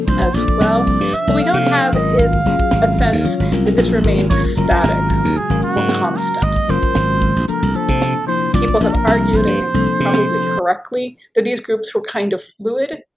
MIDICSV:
0, 0, Header, 1, 7, 480
1, 0, Start_track
1, 0, Tempo, 528634
1, 72, Time_signature, 4, 2, 24, 8
1, 9617, End_track
2, 0, Start_track
2, 0, Title_t, "Muted trumpet"
2, 0, Program_c, 0, 59
2, 68, Note_on_c, 0, 72, 85
2, 311, Note_on_c, 0, 74, 97
2, 324, Note_off_c, 0, 72, 0
2, 1030, Note_on_c, 0, 76, 95
2, 1043, Note_off_c, 0, 74, 0
2, 1281, Note_on_c, 0, 77, 99
2, 1295, Note_off_c, 0, 76, 0
2, 1757, Note_off_c, 0, 77, 0
2, 1763, Note_on_c, 0, 75, 85
2, 1983, Note_on_c, 0, 77, 98
2, 1997, Note_off_c, 0, 75, 0
2, 3428, Note_off_c, 0, 77, 0
2, 3904, Note_on_c, 0, 73, 95
2, 4014, Note_off_c, 0, 73, 0
2, 4156, Note_on_c, 0, 70, 90
2, 4871, Note_on_c, 0, 68, 87
2, 4884, Note_off_c, 0, 70, 0
2, 5112, Note_off_c, 0, 68, 0
2, 5117, Note_on_c, 0, 66, 95
2, 5601, Note_on_c, 0, 70, 88
2, 5614, Note_off_c, 0, 66, 0
2, 5841, Note_on_c, 0, 75, 102
2, 5854, Note_off_c, 0, 70, 0
2, 6086, Note_on_c, 0, 72, 108
2, 6100, Note_off_c, 0, 75, 0
2, 6793, Note_off_c, 0, 72, 0
2, 6798, Note_on_c, 0, 70, 85
2, 7039, Note_on_c, 0, 69, 99
2, 7053, Note_off_c, 0, 70, 0
2, 7506, Note_off_c, 0, 69, 0
2, 7512, Note_on_c, 0, 72, 95
2, 7735, Note_off_c, 0, 72, 0
2, 7754, Note_on_c, 0, 74, 97
2, 7976, Note_off_c, 0, 74, 0
2, 8015, Note_on_c, 0, 70, 90
2, 8497, Note_on_c, 0, 72, 94
2, 8511, Note_off_c, 0, 70, 0
2, 9617, Note_off_c, 0, 72, 0
2, 9617, End_track
3, 0, Start_track
3, 0, Title_t, "Tine electric piano"
3, 0, Program_c, 1, 4
3, 78, Note_on_c, 1, 53, 71
3, 80, Note_on_c, 1, 58, 58
3, 80, Note_on_c, 1, 72, 72
3, 81, Note_on_c, 1, 62, 68
3, 264, Note_off_c, 1, 53, 0
3, 265, Note_off_c, 1, 58, 0
3, 265, Note_off_c, 1, 72, 0
3, 266, Note_off_c, 1, 62, 0
3, 329, Note_on_c, 1, 53, 76
3, 335, Note_on_c, 1, 62, 74
3, 336, Note_on_c, 1, 58, 72
3, 341, Note_on_c, 1, 69, 81
3, 977, Note_off_c, 1, 53, 0
3, 980, Note_off_c, 1, 58, 0
3, 980, Note_off_c, 1, 62, 0
3, 983, Note_off_c, 1, 69, 0
3, 1165, Note_on_c, 1, 53, 78
3, 1166, Note_on_c, 1, 58, 65
3, 1169, Note_on_c, 1, 62, 66
3, 1177, Note_on_c, 1, 69, 82
3, 1749, Note_on_c, 1, 54, 64
3, 1755, Note_off_c, 1, 53, 0
3, 1756, Note_off_c, 1, 58, 0
3, 1758, Note_off_c, 1, 62, 0
3, 1761, Note_on_c, 1, 61, 60
3, 1762, Note_off_c, 1, 69, 0
3, 1762, Note_on_c, 1, 65, 58
3, 1768, Note_on_c, 1, 70, 70
3, 2140, Note_off_c, 1, 54, 0
3, 2146, Note_off_c, 1, 61, 0
3, 2147, Note_off_c, 1, 65, 0
3, 2150, Note_off_c, 1, 70, 0
3, 2233, Note_on_c, 1, 54, 79
3, 2234, Note_on_c, 1, 65, 68
3, 2236, Note_on_c, 1, 61, 72
3, 2241, Note_on_c, 1, 68, 83
3, 2797, Note_off_c, 1, 54, 0
3, 2797, Note_off_c, 1, 65, 0
3, 2798, Note_off_c, 1, 61, 0
3, 2800, Note_off_c, 1, 68, 0
3, 2951, Note_on_c, 1, 54, 74
3, 2955, Note_on_c, 1, 61, 65
3, 2956, Note_on_c, 1, 65, 68
3, 2956, Note_on_c, 1, 73, 86
3, 3142, Note_off_c, 1, 54, 0
3, 3143, Note_off_c, 1, 61, 0
3, 3144, Note_off_c, 1, 65, 0
3, 3144, Note_off_c, 1, 73, 0
3, 3192, Note_on_c, 1, 54, 81
3, 3198, Note_on_c, 1, 65, 71
3, 3199, Note_on_c, 1, 61, 72
3, 3206, Note_on_c, 1, 70, 83
3, 3571, Note_off_c, 1, 54, 0
3, 3574, Note_off_c, 1, 65, 0
3, 3575, Note_off_c, 1, 61, 0
3, 3578, Note_off_c, 1, 70, 0
3, 3670, Note_on_c, 1, 54, 76
3, 3672, Note_on_c, 1, 61, 64
3, 3677, Note_on_c, 1, 65, 69
3, 3685, Note_on_c, 1, 70, 85
3, 3861, Note_off_c, 1, 54, 0
3, 3862, Note_off_c, 1, 61, 0
3, 3864, Note_off_c, 1, 65, 0
3, 3868, Note_off_c, 1, 70, 0
3, 3910, Note_on_c, 1, 61, 61
3, 3913, Note_on_c, 1, 54, 68
3, 3919, Note_on_c, 1, 65, 62
3, 3924, Note_on_c, 1, 70, 76
3, 4101, Note_off_c, 1, 61, 0
3, 4102, Note_off_c, 1, 54, 0
3, 4105, Note_off_c, 1, 65, 0
3, 4108, Note_off_c, 1, 70, 0
3, 4149, Note_on_c, 1, 61, 63
3, 4151, Note_on_c, 1, 54, 75
3, 4154, Note_on_c, 1, 65, 69
3, 4161, Note_on_c, 1, 70, 86
3, 4808, Note_off_c, 1, 54, 0
3, 4808, Note_off_c, 1, 61, 0
3, 4810, Note_off_c, 1, 65, 0
3, 4813, Note_off_c, 1, 70, 0
3, 4994, Note_on_c, 1, 54, 78
3, 4997, Note_on_c, 1, 61, 69
3, 5000, Note_on_c, 1, 77, 67
3, 5006, Note_on_c, 1, 70, 83
3, 5741, Note_off_c, 1, 54, 0
3, 5743, Note_off_c, 1, 61, 0
3, 5744, Note_off_c, 1, 77, 0
3, 5747, Note_off_c, 1, 70, 0
3, 6063, Note_on_c, 1, 54, 75
3, 6070, Note_on_c, 1, 61, 72
3, 6074, Note_on_c, 1, 65, 75
3, 6080, Note_on_c, 1, 70, 92
3, 6631, Note_off_c, 1, 54, 0
3, 6635, Note_off_c, 1, 61, 0
3, 6637, Note_off_c, 1, 65, 0
3, 6640, Note_off_c, 1, 70, 0
3, 6795, Note_on_c, 1, 53, 64
3, 6795, Note_on_c, 1, 58, 59
3, 6796, Note_on_c, 1, 62, 57
3, 6805, Note_on_c, 1, 69, 67
3, 6983, Note_off_c, 1, 53, 0
3, 6983, Note_off_c, 1, 58, 0
3, 6984, Note_off_c, 1, 62, 0
3, 6988, Note_off_c, 1, 69, 0
3, 7026, Note_on_c, 1, 53, 72
3, 7032, Note_on_c, 1, 58, 64
3, 7040, Note_on_c, 1, 62, 59
3, 7045, Note_on_c, 1, 72, 71
3, 7408, Note_off_c, 1, 53, 0
3, 7411, Note_off_c, 1, 58, 0
3, 7415, Note_off_c, 1, 62, 0
3, 7418, Note_off_c, 1, 72, 0
3, 7509, Note_on_c, 1, 53, 66
3, 7513, Note_on_c, 1, 58, 61
3, 7518, Note_on_c, 1, 62, 59
3, 7519, Note_on_c, 1, 64, 71
3, 7700, Note_off_c, 1, 53, 0
3, 7702, Note_off_c, 1, 58, 0
3, 7705, Note_off_c, 1, 62, 0
3, 7705, Note_off_c, 1, 64, 0
3, 7745, Note_on_c, 1, 53, 72
3, 7746, Note_on_c, 1, 58, 68
3, 7753, Note_on_c, 1, 62, 63
3, 7759, Note_on_c, 1, 65, 77
3, 7938, Note_off_c, 1, 53, 0
3, 7939, Note_off_c, 1, 58, 0
3, 7942, Note_off_c, 1, 62, 0
3, 7945, Note_off_c, 1, 65, 0
3, 7999, Note_on_c, 1, 58, 70
3, 8001, Note_on_c, 1, 53, 82
3, 8006, Note_on_c, 1, 62, 75
3, 8009, Note_on_c, 1, 70, 81
3, 8652, Note_off_c, 1, 58, 0
3, 8653, Note_off_c, 1, 53, 0
3, 8655, Note_off_c, 1, 62, 0
3, 8657, Note_off_c, 1, 70, 0
3, 8843, Note_on_c, 1, 53, 73
3, 8846, Note_on_c, 1, 58, 69
3, 8847, Note_on_c, 1, 62, 72
3, 8851, Note_on_c, 1, 69, 82
3, 9585, Note_off_c, 1, 53, 0
3, 9587, Note_off_c, 1, 58, 0
3, 9587, Note_off_c, 1, 62, 0
3, 9589, Note_off_c, 1, 69, 0
3, 9617, End_track
4, 0, Start_track
4, 0, Title_t, "String machine"
4, 0, Program_c, 2, 50
4, 0, Note_on_c, 2, 48, 78
4, 0, Note_on_c, 2, 53, 70
4, 0, Note_on_c, 2, 60, 65
4, 0, Note_on_c, 2, 62, 87
4, 1719, Note_off_c, 2, 62, 0
4, 1720, Note_off_c, 2, 53, 0
4, 1724, Note_off_c, 2, 48, 0
4, 1732, Note_off_c, 2, 60, 0
4, 1763, Note_on_c, 2, 54, 62
4, 1767, Note_on_c, 2, 77, 87
4, 1768, Note_on_c, 2, 58, 68
4, 1769, Note_on_c, 2, 49, 77
4, 1770, Note_on_c, 2, 56, 67
4, 6762, Note_off_c, 2, 54, 0
4, 6764, Note_off_c, 2, 77, 0
4, 6765, Note_off_c, 2, 49, 0
4, 6765, Note_off_c, 2, 56, 0
4, 6765, Note_off_c, 2, 58, 0
4, 6786, Note_on_c, 2, 62, 78
4, 6787, Note_on_c, 2, 48, 75
4, 6788, Note_on_c, 2, 53, 71
4, 6792, Note_on_c, 2, 58, 67
4, 9617, Note_off_c, 2, 48, 0
4, 9617, Note_off_c, 2, 53, 0
4, 9617, Note_off_c, 2, 58, 0
4, 9617, Note_off_c, 2, 62, 0
4, 9617, End_track
5, 0, Start_track
5, 0, Title_t, "Slap bass"
5, 0, Program_c, 3, 36
5, 69, Note_on_c, 3, 36, 81
5, 187, Note_off_c, 3, 36, 0
5, 307, Note_on_c, 3, 34, 82
5, 426, Note_off_c, 3, 34, 0
5, 548, Note_on_c, 3, 36, 82
5, 889, Note_off_c, 3, 36, 0
5, 915, Note_on_c, 3, 43, 82
5, 1022, Note_off_c, 3, 43, 0
5, 1156, Note_on_c, 3, 36, 71
5, 1262, Note_off_c, 3, 36, 0
5, 1395, Note_on_c, 3, 48, 85
5, 1619, Note_off_c, 3, 48, 0
5, 1746, Note_on_c, 3, 32, 93
5, 2193, Note_off_c, 3, 32, 0
5, 2230, Note_on_c, 3, 30, 74
5, 2348, Note_off_c, 3, 30, 0
5, 2474, Note_on_c, 3, 32, 79
5, 2812, Note_off_c, 3, 32, 0
5, 2839, Note_on_c, 3, 39, 80
5, 2944, Note_off_c, 3, 39, 0
5, 3084, Note_on_c, 3, 32, 69
5, 3187, Note_off_c, 3, 32, 0
5, 3191, Note_on_c, 3, 36, 80
5, 3408, Note_off_c, 3, 36, 0
5, 3429, Note_on_c, 3, 34, 82
5, 3647, Note_off_c, 3, 34, 0
5, 3673, Note_on_c, 3, 32, 76
5, 3889, Note_off_c, 3, 32, 0
5, 3914, Note_on_c, 3, 32, 80
5, 4031, Note_off_c, 3, 32, 0
5, 4149, Note_on_c, 3, 30, 77
5, 4268, Note_off_c, 3, 30, 0
5, 4391, Note_on_c, 3, 32, 85
5, 4731, Note_off_c, 3, 32, 0
5, 4765, Note_on_c, 3, 39, 76
5, 4867, Note_off_c, 3, 39, 0
5, 4991, Note_on_c, 3, 32, 76
5, 5100, Note_off_c, 3, 32, 0
5, 5234, Note_on_c, 3, 44, 84
5, 5459, Note_off_c, 3, 44, 0
5, 5832, Note_on_c, 3, 32, 85
5, 5950, Note_off_c, 3, 32, 0
5, 6073, Note_on_c, 3, 30, 78
5, 6190, Note_off_c, 3, 30, 0
5, 6318, Note_on_c, 3, 32, 79
5, 6655, Note_off_c, 3, 32, 0
5, 6685, Note_on_c, 3, 34, 83
5, 6787, Note_off_c, 3, 34, 0
5, 6923, Note_on_c, 3, 36, 70
5, 7026, Note_off_c, 3, 36, 0
5, 7162, Note_on_c, 3, 48, 85
5, 7383, Note_off_c, 3, 48, 0
5, 7756, Note_on_c, 3, 36, 81
5, 7872, Note_off_c, 3, 36, 0
5, 7995, Note_on_c, 3, 34, 87
5, 8111, Note_off_c, 3, 34, 0
5, 8235, Note_on_c, 3, 36, 89
5, 8573, Note_off_c, 3, 36, 0
5, 8600, Note_on_c, 3, 43, 78
5, 8704, Note_off_c, 3, 43, 0
5, 8845, Note_on_c, 3, 36, 74
5, 8947, Note_off_c, 3, 36, 0
5, 9081, Note_on_c, 3, 48, 80
5, 9302, Note_off_c, 3, 48, 0
5, 9617, End_track
6, 0, Start_track
6, 0, Title_t, "Muted slap bass strokes"
6, 1028, Note_on_c, 9, 29, 36
6, 1119, Note_off_c, 9, 29, 0
6, 2358, Note_on_c, 9, 29, 33
6, 2449, Note_off_c, 9, 29, 0
6, 2955, Note_on_c, 9, 29, 31
6, 3046, Note_off_c, 9, 29, 0
6, 4879, Note_on_c, 9, 29, 35
6, 4970, Note_off_c, 9, 29, 0
6, 6806, Note_on_c, 9, 29, 34
6, 6896, Note_off_c, 9, 29, 0
6, 8717, Note_on_c, 9, 29, 36
6, 8808, Note_off_c, 9, 29, 0
6, 9617, End_track
7, 0, Start_track
7, 0, Title_t, "Drums"
7, 68, Note_on_c, 9, 42, 71
7, 69, Note_on_c, 9, 36, 102
7, 159, Note_off_c, 9, 42, 0
7, 160, Note_off_c, 9, 36, 0
7, 197, Note_on_c, 9, 36, 78
7, 288, Note_off_c, 9, 36, 0
7, 317, Note_on_c, 9, 42, 56
7, 408, Note_off_c, 9, 42, 0
7, 437, Note_on_c, 9, 36, 85
7, 528, Note_off_c, 9, 36, 0
7, 557, Note_on_c, 9, 42, 70
7, 561, Note_on_c, 9, 38, 96
7, 647, Note_off_c, 9, 42, 0
7, 652, Note_off_c, 9, 38, 0
7, 792, Note_on_c, 9, 36, 73
7, 797, Note_on_c, 9, 46, 60
7, 882, Note_off_c, 9, 36, 0
7, 888, Note_off_c, 9, 46, 0
7, 1039, Note_on_c, 9, 42, 70
7, 1130, Note_off_c, 9, 42, 0
7, 1276, Note_on_c, 9, 42, 52
7, 1367, Note_off_c, 9, 42, 0
7, 1508, Note_on_c, 9, 42, 67
7, 1512, Note_on_c, 9, 38, 91
7, 1599, Note_off_c, 9, 42, 0
7, 1603, Note_off_c, 9, 38, 0
7, 1751, Note_on_c, 9, 46, 73
7, 1841, Note_off_c, 9, 46, 0
7, 1987, Note_on_c, 9, 42, 79
7, 1991, Note_on_c, 9, 36, 100
7, 2078, Note_off_c, 9, 42, 0
7, 2082, Note_off_c, 9, 36, 0
7, 2117, Note_on_c, 9, 36, 73
7, 2207, Note_off_c, 9, 36, 0
7, 2230, Note_on_c, 9, 42, 60
7, 2234, Note_on_c, 9, 38, 30
7, 2320, Note_off_c, 9, 42, 0
7, 2325, Note_off_c, 9, 38, 0
7, 2355, Note_on_c, 9, 36, 84
7, 2446, Note_off_c, 9, 36, 0
7, 2459, Note_on_c, 9, 42, 81
7, 2464, Note_on_c, 9, 38, 100
7, 2550, Note_off_c, 9, 42, 0
7, 2555, Note_off_c, 9, 38, 0
7, 2710, Note_on_c, 9, 36, 66
7, 2710, Note_on_c, 9, 42, 61
7, 2801, Note_off_c, 9, 36, 0
7, 2801, Note_off_c, 9, 42, 0
7, 2951, Note_on_c, 9, 48, 60
7, 3041, Note_off_c, 9, 48, 0
7, 3197, Note_on_c, 9, 38, 63
7, 3288, Note_off_c, 9, 38, 0
7, 3319, Note_on_c, 9, 38, 57
7, 3410, Note_off_c, 9, 38, 0
7, 3433, Note_on_c, 9, 38, 75
7, 3523, Note_off_c, 9, 38, 0
7, 3670, Note_on_c, 9, 36, 84
7, 3761, Note_off_c, 9, 36, 0
7, 3800, Note_on_c, 9, 38, 72
7, 3890, Note_off_c, 9, 38, 0
7, 3906, Note_on_c, 9, 42, 73
7, 3910, Note_on_c, 9, 36, 104
7, 3997, Note_off_c, 9, 42, 0
7, 4001, Note_off_c, 9, 36, 0
7, 4037, Note_on_c, 9, 36, 74
7, 4128, Note_off_c, 9, 36, 0
7, 4148, Note_on_c, 9, 42, 58
7, 4239, Note_off_c, 9, 42, 0
7, 4278, Note_on_c, 9, 36, 84
7, 4369, Note_off_c, 9, 36, 0
7, 4390, Note_on_c, 9, 42, 74
7, 4395, Note_on_c, 9, 38, 104
7, 4481, Note_off_c, 9, 42, 0
7, 4485, Note_off_c, 9, 38, 0
7, 4628, Note_on_c, 9, 46, 64
7, 4630, Note_on_c, 9, 36, 66
7, 4719, Note_off_c, 9, 46, 0
7, 4721, Note_off_c, 9, 36, 0
7, 4866, Note_on_c, 9, 42, 70
7, 4956, Note_off_c, 9, 42, 0
7, 5101, Note_on_c, 9, 42, 56
7, 5192, Note_off_c, 9, 42, 0
7, 5343, Note_on_c, 9, 42, 67
7, 5347, Note_on_c, 9, 38, 94
7, 5434, Note_off_c, 9, 42, 0
7, 5438, Note_off_c, 9, 38, 0
7, 5588, Note_on_c, 9, 46, 74
7, 5593, Note_on_c, 9, 38, 33
7, 5679, Note_off_c, 9, 46, 0
7, 5684, Note_off_c, 9, 38, 0
7, 5826, Note_on_c, 9, 42, 74
7, 5831, Note_on_c, 9, 36, 92
7, 5917, Note_off_c, 9, 42, 0
7, 5922, Note_off_c, 9, 36, 0
7, 5958, Note_on_c, 9, 36, 72
7, 6049, Note_off_c, 9, 36, 0
7, 6072, Note_on_c, 9, 42, 62
7, 6076, Note_on_c, 9, 38, 32
7, 6162, Note_off_c, 9, 42, 0
7, 6167, Note_off_c, 9, 38, 0
7, 6199, Note_on_c, 9, 36, 79
7, 6290, Note_off_c, 9, 36, 0
7, 6308, Note_on_c, 9, 42, 77
7, 6313, Note_on_c, 9, 38, 98
7, 6399, Note_off_c, 9, 42, 0
7, 6403, Note_off_c, 9, 38, 0
7, 6549, Note_on_c, 9, 42, 52
7, 6553, Note_on_c, 9, 36, 65
7, 6640, Note_off_c, 9, 42, 0
7, 6644, Note_off_c, 9, 36, 0
7, 6792, Note_on_c, 9, 42, 81
7, 6882, Note_off_c, 9, 42, 0
7, 7030, Note_on_c, 9, 42, 56
7, 7121, Note_off_c, 9, 42, 0
7, 7161, Note_on_c, 9, 36, 60
7, 7252, Note_off_c, 9, 36, 0
7, 7276, Note_on_c, 9, 42, 79
7, 7280, Note_on_c, 9, 38, 93
7, 7367, Note_off_c, 9, 42, 0
7, 7371, Note_off_c, 9, 38, 0
7, 7517, Note_on_c, 9, 46, 74
7, 7608, Note_off_c, 9, 46, 0
7, 7752, Note_on_c, 9, 42, 85
7, 7755, Note_on_c, 9, 36, 107
7, 7843, Note_off_c, 9, 42, 0
7, 7846, Note_off_c, 9, 36, 0
7, 7883, Note_on_c, 9, 36, 74
7, 7974, Note_off_c, 9, 36, 0
7, 7994, Note_on_c, 9, 42, 61
7, 8085, Note_off_c, 9, 42, 0
7, 8123, Note_on_c, 9, 36, 84
7, 8213, Note_off_c, 9, 36, 0
7, 8241, Note_on_c, 9, 42, 76
7, 8245, Note_on_c, 9, 38, 103
7, 8332, Note_off_c, 9, 42, 0
7, 8336, Note_off_c, 9, 38, 0
7, 8475, Note_on_c, 9, 36, 67
7, 8475, Note_on_c, 9, 46, 67
7, 8480, Note_on_c, 9, 38, 29
7, 8566, Note_off_c, 9, 36, 0
7, 8566, Note_off_c, 9, 46, 0
7, 8570, Note_off_c, 9, 38, 0
7, 8713, Note_on_c, 9, 42, 70
7, 8804, Note_off_c, 9, 42, 0
7, 8957, Note_on_c, 9, 42, 56
7, 9047, Note_off_c, 9, 42, 0
7, 9201, Note_on_c, 9, 42, 62
7, 9205, Note_on_c, 9, 38, 90
7, 9292, Note_off_c, 9, 42, 0
7, 9296, Note_off_c, 9, 38, 0
7, 9442, Note_on_c, 9, 46, 72
7, 9446, Note_on_c, 9, 38, 33
7, 9533, Note_off_c, 9, 46, 0
7, 9537, Note_off_c, 9, 38, 0
7, 9617, End_track
0, 0, End_of_file